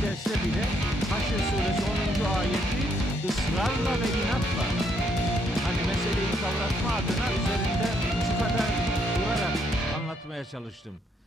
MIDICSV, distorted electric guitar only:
0, 0, Header, 1, 2, 480
1, 0, Start_track
1, 0, Tempo, 378788
1, 803, Time_signature, 4, 2, 24, 8
1, 13913, End_track
2, 0, Start_track
2, 0, Title_t, "Distorted electric guitar"
2, 0, Program_c, 0, 30
2, 434, Note_on_c, 0, 38, 100
2, 448, Note_on_c, 0, 45, 104
2, 547, Note_off_c, 0, 38, 0
2, 553, Note_off_c, 0, 45, 0
2, 562, Note_on_c, 0, 38, 68
2, 568, Note_on_c, 0, 45, 70
2, 657, Note_off_c, 0, 38, 0
2, 663, Note_off_c, 0, 45, 0
2, 673, Note_on_c, 0, 38, 72
2, 678, Note_on_c, 0, 45, 78
2, 788, Note_off_c, 0, 38, 0
2, 793, Note_on_c, 0, 43, 98
2, 798, Note_off_c, 0, 45, 0
2, 803, Note_on_c, 0, 50, 117
2, 904, Note_off_c, 0, 50, 0
2, 906, Note_off_c, 0, 43, 0
2, 919, Note_on_c, 0, 50, 71
2, 921, Note_on_c, 0, 43, 70
2, 1019, Note_off_c, 0, 50, 0
2, 1024, Note_on_c, 0, 49, 94
2, 1035, Note_on_c, 0, 56, 98
2, 1042, Note_off_c, 0, 43, 0
2, 1147, Note_off_c, 0, 49, 0
2, 1152, Note_off_c, 0, 56, 0
2, 1152, Note_on_c, 0, 43, 61
2, 1159, Note_on_c, 0, 50, 76
2, 1263, Note_off_c, 0, 43, 0
2, 1266, Note_off_c, 0, 50, 0
2, 1278, Note_on_c, 0, 43, 73
2, 1281, Note_on_c, 0, 50, 82
2, 1378, Note_off_c, 0, 43, 0
2, 1383, Note_on_c, 0, 48, 83
2, 1396, Note_off_c, 0, 50, 0
2, 1401, Note_on_c, 0, 55, 100
2, 1501, Note_off_c, 0, 48, 0
2, 1506, Note_on_c, 0, 43, 87
2, 1515, Note_off_c, 0, 55, 0
2, 1521, Note_on_c, 0, 50, 104
2, 1603, Note_off_c, 0, 43, 0
2, 1609, Note_off_c, 0, 50, 0
2, 1618, Note_on_c, 0, 43, 66
2, 1624, Note_on_c, 0, 50, 70
2, 1738, Note_off_c, 0, 50, 0
2, 1743, Note_on_c, 0, 51, 105
2, 1751, Note_off_c, 0, 43, 0
2, 1755, Note_on_c, 0, 58, 120
2, 1866, Note_off_c, 0, 51, 0
2, 1872, Note_off_c, 0, 58, 0
2, 1872, Note_on_c, 0, 43, 67
2, 1878, Note_on_c, 0, 50, 72
2, 1983, Note_off_c, 0, 43, 0
2, 1994, Note_off_c, 0, 50, 0
2, 1998, Note_on_c, 0, 43, 93
2, 2009, Note_on_c, 0, 50, 107
2, 2101, Note_off_c, 0, 50, 0
2, 2102, Note_off_c, 0, 43, 0
2, 2116, Note_on_c, 0, 50, 68
2, 2117, Note_on_c, 0, 43, 64
2, 2209, Note_off_c, 0, 43, 0
2, 2218, Note_off_c, 0, 50, 0
2, 2224, Note_on_c, 0, 43, 62
2, 2233, Note_on_c, 0, 50, 79
2, 2344, Note_off_c, 0, 43, 0
2, 2351, Note_off_c, 0, 50, 0
2, 2359, Note_on_c, 0, 43, 65
2, 2366, Note_on_c, 0, 50, 83
2, 2467, Note_off_c, 0, 43, 0
2, 2472, Note_on_c, 0, 44, 94
2, 2476, Note_off_c, 0, 50, 0
2, 2481, Note_on_c, 0, 51, 95
2, 2590, Note_off_c, 0, 44, 0
2, 2594, Note_off_c, 0, 51, 0
2, 2599, Note_on_c, 0, 43, 73
2, 2603, Note_on_c, 0, 50, 83
2, 2710, Note_off_c, 0, 43, 0
2, 2716, Note_off_c, 0, 50, 0
2, 2725, Note_on_c, 0, 43, 71
2, 2731, Note_on_c, 0, 50, 72
2, 2826, Note_off_c, 0, 43, 0
2, 2833, Note_off_c, 0, 50, 0
2, 2842, Note_on_c, 0, 43, 69
2, 2848, Note_on_c, 0, 50, 76
2, 2962, Note_off_c, 0, 43, 0
2, 2965, Note_off_c, 0, 50, 0
2, 2982, Note_on_c, 0, 43, 68
2, 2985, Note_on_c, 0, 50, 77
2, 3087, Note_off_c, 0, 43, 0
2, 3090, Note_off_c, 0, 50, 0
2, 3102, Note_on_c, 0, 43, 65
2, 3105, Note_on_c, 0, 50, 71
2, 3202, Note_off_c, 0, 43, 0
2, 3207, Note_on_c, 0, 46, 95
2, 3209, Note_off_c, 0, 50, 0
2, 3214, Note_on_c, 0, 53, 104
2, 3316, Note_off_c, 0, 46, 0
2, 3321, Note_off_c, 0, 53, 0
2, 3321, Note_on_c, 0, 43, 84
2, 3337, Note_on_c, 0, 50, 95
2, 3434, Note_off_c, 0, 43, 0
2, 3442, Note_off_c, 0, 50, 0
2, 3449, Note_on_c, 0, 43, 63
2, 3458, Note_on_c, 0, 50, 71
2, 3561, Note_off_c, 0, 43, 0
2, 3564, Note_off_c, 0, 50, 0
2, 3576, Note_on_c, 0, 43, 65
2, 3579, Note_on_c, 0, 50, 78
2, 3761, Note_off_c, 0, 43, 0
2, 3762, Note_off_c, 0, 50, 0
2, 3809, Note_on_c, 0, 43, 66
2, 3813, Note_on_c, 0, 50, 78
2, 3926, Note_off_c, 0, 43, 0
2, 3927, Note_off_c, 0, 50, 0
2, 4280, Note_on_c, 0, 43, 91
2, 4290, Note_on_c, 0, 50, 100
2, 4394, Note_off_c, 0, 43, 0
2, 4399, Note_off_c, 0, 50, 0
2, 4413, Note_on_c, 0, 43, 67
2, 4416, Note_on_c, 0, 50, 73
2, 4517, Note_off_c, 0, 43, 0
2, 4529, Note_off_c, 0, 50, 0
2, 4532, Note_on_c, 0, 43, 60
2, 4544, Note_on_c, 0, 50, 74
2, 4647, Note_off_c, 0, 43, 0
2, 4653, Note_off_c, 0, 50, 0
2, 4655, Note_on_c, 0, 46, 92
2, 4665, Note_on_c, 0, 53, 119
2, 4758, Note_off_c, 0, 46, 0
2, 4764, Note_off_c, 0, 53, 0
2, 4773, Note_on_c, 0, 46, 70
2, 4779, Note_on_c, 0, 53, 70
2, 4885, Note_off_c, 0, 53, 0
2, 4887, Note_off_c, 0, 46, 0
2, 4890, Note_on_c, 0, 52, 95
2, 4902, Note_on_c, 0, 59, 109
2, 4998, Note_off_c, 0, 52, 0
2, 5004, Note_off_c, 0, 59, 0
2, 5010, Note_on_c, 0, 46, 63
2, 5020, Note_on_c, 0, 53, 65
2, 5118, Note_off_c, 0, 46, 0
2, 5120, Note_off_c, 0, 53, 0
2, 5133, Note_on_c, 0, 46, 76
2, 5135, Note_on_c, 0, 53, 75
2, 5237, Note_off_c, 0, 53, 0
2, 5242, Note_on_c, 0, 50, 94
2, 5247, Note_off_c, 0, 46, 0
2, 5252, Note_on_c, 0, 57, 90
2, 5355, Note_off_c, 0, 50, 0
2, 5359, Note_off_c, 0, 57, 0
2, 5366, Note_on_c, 0, 46, 90
2, 5383, Note_on_c, 0, 53, 112
2, 5468, Note_off_c, 0, 46, 0
2, 5473, Note_off_c, 0, 53, 0
2, 5483, Note_on_c, 0, 46, 66
2, 5488, Note_on_c, 0, 53, 70
2, 5596, Note_off_c, 0, 53, 0
2, 5602, Note_off_c, 0, 46, 0
2, 5611, Note_on_c, 0, 53, 99
2, 5622, Note_on_c, 0, 60, 102
2, 5719, Note_off_c, 0, 53, 0
2, 5725, Note_off_c, 0, 60, 0
2, 5731, Note_on_c, 0, 46, 64
2, 5740, Note_on_c, 0, 53, 67
2, 5831, Note_off_c, 0, 46, 0
2, 5845, Note_off_c, 0, 53, 0
2, 5846, Note_on_c, 0, 46, 87
2, 5860, Note_on_c, 0, 53, 98
2, 5957, Note_off_c, 0, 46, 0
2, 5964, Note_off_c, 0, 53, 0
2, 5984, Note_on_c, 0, 46, 68
2, 5984, Note_on_c, 0, 53, 84
2, 6080, Note_off_c, 0, 46, 0
2, 6085, Note_off_c, 0, 53, 0
2, 6095, Note_on_c, 0, 46, 61
2, 6100, Note_on_c, 0, 53, 69
2, 6201, Note_off_c, 0, 46, 0
2, 6204, Note_off_c, 0, 53, 0
2, 6216, Note_on_c, 0, 46, 72
2, 6219, Note_on_c, 0, 53, 72
2, 6320, Note_off_c, 0, 46, 0
2, 6331, Note_off_c, 0, 53, 0
2, 6335, Note_on_c, 0, 46, 98
2, 6349, Note_on_c, 0, 53, 107
2, 6438, Note_off_c, 0, 46, 0
2, 6439, Note_off_c, 0, 53, 0
2, 6453, Note_on_c, 0, 46, 64
2, 6454, Note_on_c, 0, 53, 70
2, 6553, Note_off_c, 0, 46, 0
2, 6557, Note_off_c, 0, 53, 0
2, 6568, Note_on_c, 0, 46, 62
2, 6572, Note_on_c, 0, 53, 78
2, 6677, Note_off_c, 0, 46, 0
2, 6681, Note_off_c, 0, 53, 0
2, 6692, Note_on_c, 0, 46, 76
2, 6696, Note_on_c, 0, 53, 73
2, 6799, Note_off_c, 0, 46, 0
2, 6803, Note_off_c, 0, 53, 0
2, 6814, Note_on_c, 0, 46, 72
2, 6818, Note_on_c, 0, 53, 77
2, 6921, Note_off_c, 0, 46, 0
2, 6923, Note_off_c, 0, 53, 0
2, 6936, Note_on_c, 0, 46, 65
2, 6938, Note_on_c, 0, 53, 72
2, 7049, Note_off_c, 0, 46, 0
2, 7050, Note_off_c, 0, 53, 0
2, 7055, Note_on_c, 0, 49, 97
2, 7061, Note_on_c, 0, 56, 102
2, 7161, Note_off_c, 0, 49, 0
2, 7163, Note_on_c, 0, 46, 80
2, 7164, Note_off_c, 0, 56, 0
2, 7179, Note_on_c, 0, 53, 106
2, 7276, Note_off_c, 0, 46, 0
2, 7283, Note_off_c, 0, 53, 0
2, 7293, Note_on_c, 0, 46, 90
2, 7306, Note_on_c, 0, 53, 102
2, 7401, Note_off_c, 0, 46, 0
2, 7407, Note_off_c, 0, 53, 0
2, 7414, Note_on_c, 0, 46, 93
2, 7425, Note_on_c, 0, 53, 93
2, 7513, Note_off_c, 0, 46, 0
2, 7523, Note_off_c, 0, 53, 0
2, 7528, Note_on_c, 0, 46, 97
2, 7538, Note_on_c, 0, 53, 102
2, 7548, Note_on_c, 0, 58, 116
2, 7745, Note_off_c, 0, 46, 0
2, 7756, Note_off_c, 0, 53, 0
2, 7760, Note_on_c, 0, 46, 100
2, 7762, Note_off_c, 0, 58, 0
2, 7771, Note_on_c, 0, 53, 95
2, 7777, Note_on_c, 0, 58, 103
2, 7995, Note_off_c, 0, 46, 0
2, 8000, Note_off_c, 0, 53, 0
2, 8003, Note_off_c, 0, 58, 0
2, 8014, Note_on_c, 0, 50, 103
2, 8018, Note_on_c, 0, 57, 98
2, 8030, Note_on_c, 0, 62, 105
2, 8478, Note_on_c, 0, 46, 93
2, 8482, Note_off_c, 0, 50, 0
2, 8483, Note_off_c, 0, 57, 0
2, 8489, Note_off_c, 0, 62, 0
2, 8491, Note_on_c, 0, 53, 103
2, 8594, Note_off_c, 0, 46, 0
2, 8600, Note_off_c, 0, 53, 0
2, 8612, Note_on_c, 0, 46, 68
2, 8614, Note_on_c, 0, 53, 82
2, 8723, Note_off_c, 0, 53, 0
2, 8727, Note_off_c, 0, 46, 0
2, 8728, Note_on_c, 0, 52, 88
2, 8735, Note_on_c, 0, 59, 113
2, 8838, Note_off_c, 0, 52, 0
2, 8842, Note_off_c, 0, 59, 0
2, 8854, Note_on_c, 0, 46, 63
2, 8856, Note_on_c, 0, 53, 72
2, 8955, Note_off_c, 0, 46, 0
2, 8959, Note_off_c, 0, 53, 0
2, 8970, Note_on_c, 0, 46, 66
2, 8974, Note_on_c, 0, 53, 77
2, 9087, Note_off_c, 0, 46, 0
2, 9089, Note_off_c, 0, 53, 0
2, 9096, Note_on_c, 0, 50, 82
2, 9109, Note_on_c, 0, 57, 92
2, 9203, Note_off_c, 0, 50, 0
2, 9209, Note_off_c, 0, 57, 0
2, 9211, Note_on_c, 0, 46, 91
2, 9223, Note_on_c, 0, 53, 109
2, 9321, Note_off_c, 0, 46, 0
2, 9326, Note_off_c, 0, 53, 0
2, 9334, Note_on_c, 0, 46, 70
2, 9339, Note_on_c, 0, 53, 82
2, 9438, Note_off_c, 0, 53, 0
2, 9449, Note_off_c, 0, 46, 0
2, 9453, Note_on_c, 0, 53, 101
2, 9463, Note_on_c, 0, 60, 114
2, 9561, Note_off_c, 0, 53, 0
2, 9566, Note_off_c, 0, 60, 0
2, 9576, Note_on_c, 0, 46, 69
2, 9583, Note_on_c, 0, 53, 80
2, 9668, Note_off_c, 0, 46, 0
2, 9678, Note_off_c, 0, 53, 0
2, 9684, Note_on_c, 0, 46, 94
2, 9693, Note_on_c, 0, 53, 111
2, 9788, Note_off_c, 0, 53, 0
2, 9794, Note_off_c, 0, 46, 0
2, 9803, Note_on_c, 0, 53, 73
2, 9809, Note_on_c, 0, 46, 69
2, 9904, Note_off_c, 0, 46, 0
2, 9906, Note_off_c, 0, 53, 0
2, 9919, Note_on_c, 0, 46, 72
2, 9922, Note_on_c, 0, 53, 78
2, 10009, Note_off_c, 0, 46, 0
2, 10014, Note_off_c, 0, 53, 0
2, 10025, Note_on_c, 0, 46, 69
2, 10029, Note_on_c, 0, 53, 76
2, 10136, Note_off_c, 0, 46, 0
2, 10147, Note_off_c, 0, 53, 0
2, 10151, Note_on_c, 0, 46, 93
2, 10162, Note_on_c, 0, 53, 105
2, 10252, Note_off_c, 0, 46, 0
2, 10258, Note_off_c, 0, 53, 0
2, 10267, Note_on_c, 0, 46, 72
2, 10273, Note_on_c, 0, 53, 78
2, 10382, Note_off_c, 0, 46, 0
2, 10386, Note_off_c, 0, 53, 0
2, 10397, Note_on_c, 0, 46, 64
2, 10401, Note_on_c, 0, 53, 76
2, 10505, Note_off_c, 0, 46, 0
2, 10507, Note_off_c, 0, 53, 0
2, 10521, Note_on_c, 0, 46, 71
2, 10522, Note_on_c, 0, 53, 74
2, 10618, Note_off_c, 0, 46, 0
2, 10627, Note_off_c, 0, 53, 0
2, 10633, Note_on_c, 0, 46, 71
2, 10642, Note_on_c, 0, 53, 67
2, 10737, Note_off_c, 0, 46, 0
2, 10740, Note_off_c, 0, 53, 0
2, 10752, Note_on_c, 0, 46, 67
2, 10755, Note_on_c, 0, 53, 68
2, 10860, Note_off_c, 0, 53, 0
2, 10865, Note_on_c, 0, 49, 94
2, 10877, Note_on_c, 0, 56, 106
2, 10879, Note_off_c, 0, 46, 0
2, 10988, Note_off_c, 0, 49, 0
2, 10994, Note_off_c, 0, 56, 0
2, 10998, Note_on_c, 0, 46, 79
2, 11012, Note_on_c, 0, 53, 99
2, 11102, Note_off_c, 0, 46, 0
2, 11110, Note_off_c, 0, 53, 0
2, 11117, Note_on_c, 0, 46, 99
2, 11125, Note_on_c, 0, 53, 105
2, 11218, Note_off_c, 0, 46, 0
2, 11227, Note_off_c, 0, 53, 0
2, 11233, Note_on_c, 0, 46, 87
2, 11242, Note_on_c, 0, 53, 100
2, 11337, Note_off_c, 0, 46, 0
2, 11344, Note_off_c, 0, 53, 0
2, 11352, Note_on_c, 0, 46, 100
2, 11359, Note_on_c, 0, 53, 106
2, 11372, Note_on_c, 0, 58, 116
2, 11583, Note_off_c, 0, 46, 0
2, 11590, Note_off_c, 0, 53, 0
2, 11598, Note_off_c, 0, 58, 0
2, 11599, Note_on_c, 0, 46, 90
2, 11605, Note_on_c, 0, 53, 99
2, 11613, Note_on_c, 0, 58, 93
2, 11824, Note_off_c, 0, 53, 0
2, 11829, Note_on_c, 0, 50, 90
2, 11835, Note_off_c, 0, 46, 0
2, 11837, Note_off_c, 0, 58, 0
2, 11842, Note_on_c, 0, 57, 92
2, 11846, Note_on_c, 0, 62, 101
2, 12310, Note_off_c, 0, 50, 0
2, 12317, Note_off_c, 0, 57, 0
2, 12319, Note_off_c, 0, 62, 0
2, 12324, Note_on_c, 0, 38, 91
2, 12332, Note_on_c, 0, 45, 113
2, 12343, Note_on_c, 0, 50, 110
2, 12517, Note_off_c, 0, 38, 0
2, 12521, Note_off_c, 0, 45, 0
2, 12527, Note_off_c, 0, 50, 0
2, 13913, End_track
0, 0, End_of_file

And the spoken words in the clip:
derste bile Haşr suresi 10. ayeti ısrarla ve inatla hani meseleyi kavratma adına üzerinde şu kadar durarak anlatmaya çalıştım.